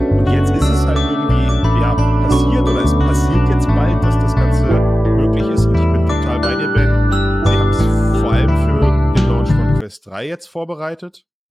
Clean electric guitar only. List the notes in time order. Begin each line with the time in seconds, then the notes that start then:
Already playing: B2 A3 D4 F#4
0.27 F#4
0.62 D4
0.96 A3
1.30 D4
1.64 A3
1.99 D4
2.32 B2
2.67 A3
3.01 F#4
3.35 D4
3.69 A3
4.03 D4
4.37 A3
4.71 A2
5.05 A2
5.40 G3
5.75 E4
6.09 D4
6.43 G3
6.78 D4
7.12 G3
7.46 D4
7.80 A2
8.14 G3
8.48 E4
8.82 D4
9.16 G3
9.50 D4